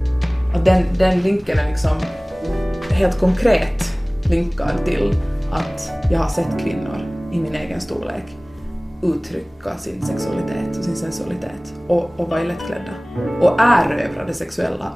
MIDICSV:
0, 0, Header, 1, 5, 480
1, 0, Start_track
1, 0, Key_signature, 2, "major"
1, 0, Tempo, 895522
1, 1558, Time_signature, 4, 2, 24, 8
1, 7695, End_track
2, 0, Start_track
2, 0, Title_t, "Clean electric guitar"
2, 0, Program_c, 0, 27
2, 6599, Note_on_c, 0, 74, 72
2, 6601, Note_on_c, 0, 66, 67
2, 6742, Note_off_c, 0, 74, 0
2, 6743, Note_off_c, 0, 66, 0
2, 6750, Note_on_c, 0, 71, 94
2, 6756, Note_on_c, 0, 62, 82
2, 6834, Note_on_c, 0, 69, 84
2, 6835, Note_off_c, 0, 71, 0
2, 6837, Note_off_c, 0, 62, 0
2, 6839, Note_on_c, 0, 61, 78
2, 6979, Note_off_c, 0, 69, 0
2, 6982, Note_off_c, 0, 61, 0
2, 6990, Note_on_c, 0, 57, 58
2, 6992, Note_on_c, 0, 66, 61
2, 7217, Note_off_c, 0, 66, 0
2, 7218, Note_off_c, 0, 57, 0
2, 7695, End_track
3, 0, Start_track
3, 0, Title_t, "Upright piano"
3, 0, Program_c, 1, 0
3, 0, Control_c, 1, 64, 127
3, 0, Note_on_c, 1, 47, 77
3, 0, Note_on_c, 1, 59, 74
3, 0, Note_on_c, 1, 62, 71
3, 0, Note_on_c, 1, 69, 83
3, 0, Note_on_c, 1, 73, 91
3, 844, Note_on_c, 1, 81, 58
3, 849, Note_on_c, 1, 78, 53
3, 851, Note_off_c, 1, 73, 0
3, 984, Note_off_c, 1, 81, 0
3, 987, Note_off_c, 1, 78, 0
3, 999, Note_on_c, 1, 78, 68
3, 1002, Note_on_c, 1, 74, 65
3, 1079, Note_off_c, 1, 78, 0
3, 1081, Note_off_c, 1, 74, 0
3, 1084, Note_on_c, 1, 76, 70
3, 1086, Note_on_c, 1, 73, 57
3, 1224, Note_off_c, 1, 76, 0
3, 1226, Note_off_c, 1, 73, 0
3, 1234, Note_on_c, 1, 74, 60
3, 1239, Note_on_c, 1, 71, 51
3, 1285, Note_off_c, 1, 47, 0
3, 1292, Note_off_c, 1, 59, 0
3, 1296, Note_on_c, 1, 52, 80
3, 1299, Note_off_c, 1, 62, 0
3, 1307, Note_off_c, 1, 69, 0
3, 1310, Note_on_c, 1, 59, 69
3, 1325, Control_c, 1, 64, 0
3, 1328, Note_on_c, 1, 66, 69
3, 1339, Note_on_c, 1, 67, 68
3, 1348, Note_off_c, 1, 74, 0
3, 1356, Note_on_c, 1, 74, 89
3, 1427, Control_c, 1, 64, 127
3, 1462, Note_off_c, 1, 71, 0
3, 2486, Note_off_c, 1, 52, 0
3, 2492, Note_on_c, 1, 50, 72
3, 2493, Note_off_c, 1, 59, 0
3, 2502, Note_off_c, 1, 66, 0
3, 2507, Note_off_c, 1, 67, 0
3, 2508, Note_on_c, 1, 59, 66
3, 2516, Note_off_c, 1, 74, 0
3, 2522, Note_on_c, 1, 64, 68
3, 2525, Control_c, 1, 64, 0
3, 2538, Note_on_c, 1, 66, 68
3, 2553, Note_on_c, 1, 74, 78
3, 2621, Control_c, 1, 64, 127
3, 3001, Note_on_c, 1, 76, 64
3, 3005, Note_on_c, 1, 73, 51
3, 3006, Note_off_c, 1, 74, 0
3, 3143, Note_off_c, 1, 76, 0
3, 3145, Note_off_c, 1, 73, 0
3, 3152, Note_on_c, 1, 78, 71
3, 3154, Note_on_c, 1, 74, 61
3, 3379, Note_off_c, 1, 78, 0
3, 3380, Note_off_c, 1, 74, 0
3, 3398, Note_on_c, 1, 81, 60
3, 3400, Note_on_c, 1, 78, 48
3, 3443, Note_off_c, 1, 50, 0
3, 3452, Note_on_c, 1, 50, 69
3, 3454, Note_off_c, 1, 59, 0
3, 3461, Note_off_c, 1, 64, 0
3, 3466, Note_on_c, 1, 57, 76
3, 3469, Note_off_c, 1, 66, 0
3, 3481, Note_on_c, 1, 61, 70
3, 3485, Control_c, 1, 64, 0
3, 3496, Note_on_c, 1, 64, 73
3, 3512, Note_on_c, 1, 66, 79
3, 3570, Control_c, 1, 64, 127
3, 3622, Note_off_c, 1, 81, 0
3, 3623, Note_off_c, 1, 78, 0
3, 5363, Note_off_c, 1, 50, 0
3, 5371, Note_off_c, 1, 57, 0
3, 5371, Note_on_c, 1, 50, 70
3, 5378, Note_off_c, 1, 61, 0
3, 5386, Note_off_c, 1, 64, 0
3, 5387, Note_on_c, 1, 57, 65
3, 5393, Note_off_c, 1, 66, 0
3, 5402, Note_on_c, 1, 61, 74
3, 5416, Note_on_c, 1, 64, 70
3, 5433, Note_on_c, 1, 68, 61
3, 5459, Note_off_c, 1, 68, 0
3, 5468, Note_on_c, 1, 69, 90
3, 7043, Note_off_c, 1, 50, 0
3, 7051, Note_off_c, 1, 57, 0
3, 7051, Note_on_c, 1, 47, 83
3, 7059, Note_off_c, 1, 61, 0
3, 7064, Note_on_c, 1, 59, 71
3, 7066, Note_off_c, 1, 64, 0
3, 7082, Note_on_c, 1, 61, 80
3, 7084, Control_c, 1, 64, 0
3, 7092, Note_off_c, 1, 69, 0
3, 7097, Note_on_c, 1, 62, 79
3, 7111, Note_on_c, 1, 69, 96
3, 7178, Control_c, 1, 64, 127
3, 7695, Note_off_c, 1, 47, 0
3, 7695, Note_off_c, 1, 59, 0
3, 7695, Note_off_c, 1, 61, 0
3, 7695, Note_off_c, 1, 62, 0
3, 7695, Note_off_c, 1, 69, 0
3, 7695, End_track
4, 0, Start_track
4, 0, Title_t, "Sub bass"
4, 0, Program_c, 2, 38
4, 0, Note_on_c, 2, 35, 108
4, 338, Note_off_c, 2, 35, 0
4, 363, Note_on_c, 2, 30, 105
4, 589, Note_off_c, 2, 30, 0
4, 827, Note_on_c, 2, 33, 99
4, 1060, Note_off_c, 2, 33, 0
4, 1324, Note_on_c, 2, 28, 107
4, 1464, Note_off_c, 2, 28, 0
4, 1560, Note_on_c, 2, 28, 112
4, 2257, Note_off_c, 2, 28, 0
4, 2282, Note_on_c, 2, 26, 97
4, 2508, Note_off_c, 2, 26, 0
4, 2520, Note_on_c, 2, 26, 105
4, 2744, Note_off_c, 2, 26, 0
4, 2747, Note_on_c, 2, 28, 95
4, 2980, Note_off_c, 2, 28, 0
4, 3239, Note_on_c, 2, 30, 94
4, 3382, Note_off_c, 2, 30, 0
4, 7695, End_track
5, 0, Start_track
5, 0, Title_t, "Drums"
5, 29, Note_on_c, 9, 42, 50
5, 83, Note_off_c, 9, 42, 0
5, 115, Note_on_c, 9, 42, 91
5, 118, Note_on_c, 9, 26, 63
5, 125, Note_on_c, 9, 38, 125
5, 131, Note_on_c, 9, 39, 91
5, 169, Note_off_c, 9, 42, 0
5, 172, Note_off_c, 9, 26, 0
5, 178, Note_off_c, 9, 38, 0
5, 185, Note_off_c, 9, 39, 0
5, 351, Note_on_c, 9, 42, 62
5, 361, Note_on_c, 9, 36, 87
5, 404, Note_off_c, 9, 42, 0
5, 415, Note_off_c, 9, 36, 0
5, 506, Note_on_c, 9, 42, 46
5, 560, Note_off_c, 9, 42, 0
5, 596, Note_on_c, 9, 42, 74
5, 649, Note_off_c, 9, 42, 0
5, 747, Note_on_c, 9, 42, 31
5, 801, Note_off_c, 9, 42, 0
5, 826, Note_on_c, 9, 36, 90
5, 834, Note_on_c, 9, 42, 56
5, 880, Note_off_c, 9, 36, 0
5, 888, Note_off_c, 9, 42, 0
5, 987, Note_on_c, 9, 42, 46
5, 988, Note_on_c, 9, 36, 90
5, 1041, Note_off_c, 9, 42, 0
5, 1042, Note_off_c, 9, 36, 0
5, 1070, Note_on_c, 9, 42, 95
5, 1082, Note_on_c, 9, 26, 69
5, 1086, Note_on_c, 9, 38, 113
5, 1092, Note_on_c, 9, 39, 85
5, 1123, Note_off_c, 9, 42, 0
5, 1136, Note_off_c, 9, 26, 0
5, 1140, Note_off_c, 9, 38, 0
5, 1146, Note_off_c, 9, 39, 0
5, 1223, Note_on_c, 9, 42, 33
5, 1276, Note_off_c, 9, 42, 0
5, 1312, Note_on_c, 9, 42, 65
5, 1365, Note_off_c, 9, 42, 0
5, 1468, Note_on_c, 9, 42, 48
5, 1521, Note_off_c, 9, 42, 0
5, 1552, Note_on_c, 9, 42, 78
5, 1557, Note_on_c, 9, 36, 106
5, 1606, Note_off_c, 9, 42, 0
5, 1611, Note_off_c, 9, 36, 0
5, 1708, Note_on_c, 9, 42, 35
5, 1761, Note_off_c, 9, 42, 0
5, 1794, Note_on_c, 9, 42, 61
5, 1848, Note_off_c, 9, 42, 0
5, 1945, Note_on_c, 9, 42, 49
5, 1998, Note_off_c, 9, 42, 0
5, 2032, Note_on_c, 9, 42, 85
5, 2039, Note_on_c, 9, 26, 56
5, 2041, Note_on_c, 9, 38, 121
5, 2048, Note_on_c, 9, 39, 92
5, 2085, Note_off_c, 9, 42, 0
5, 2092, Note_off_c, 9, 26, 0
5, 2095, Note_off_c, 9, 38, 0
5, 2101, Note_off_c, 9, 39, 0
5, 2179, Note_on_c, 9, 42, 35
5, 2232, Note_off_c, 9, 42, 0
5, 2267, Note_on_c, 9, 42, 65
5, 2280, Note_on_c, 9, 36, 86
5, 2321, Note_off_c, 9, 42, 0
5, 2333, Note_off_c, 9, 36, 0
5, 2421, Note_on_c, 9, 42, 45
5, 2474, Note_off_c, 9, 42, 0
5, 2510, Note_on_c, 9, 42, 77
5, 2564, Note_off_c, 9, 42, 0
5, 2744, Note_on_c, 9, 36, 93
5, 2749, Note_on_c, 9, 42, 60
5, 2798, Note_off_c, 9, 36, 0
5, 2803, Note_off_c, 9, 42, 0
5, 2906, Note_on_c, 9, 42, 45
5, 2959, Note_off_c, 9, 42, 0
5, 2985, Note_on_c, 9, 42, 97
5, 3001, Note_on_c, 9, 26, 70
5, 3001, Note_on_c, 9, 38, 115
5, 3007, Note_on_c, 9, 39, 89
5, 3038, Note_off_c, 9, 42, 0
5, 3054, Note_off_c, 9, 26, 0
5, 3055, Note_off_c, 9, 38, 0
5, 3061, Note_off_c, 9, 39, 0
5, 3142, Note_on_c, 9, 42, 34
5, 3195, Note_off_c, 9, 42, 0
5, 3230, Note_on_c, 9, 42, 60
5, 3238, Note_on_c, 9, 36, 76
5, 3284, Note_off_c, 9, 42, 0
5, 3292, Note_off_c, 9, 36, 0
5, 3389, Note_on_c, 9, 42, 48
5, 3442, Note_off_c, 9, 42, 0
5, 7695, End_track
0, 0, End_of_file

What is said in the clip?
Att den, den länken är liksom helt konkret linkad till att jag har sett kvinnor i min egen storlek uttrycka sin sexualitet och sin sensualitet och, och vara lättklädda och erövra det sexuella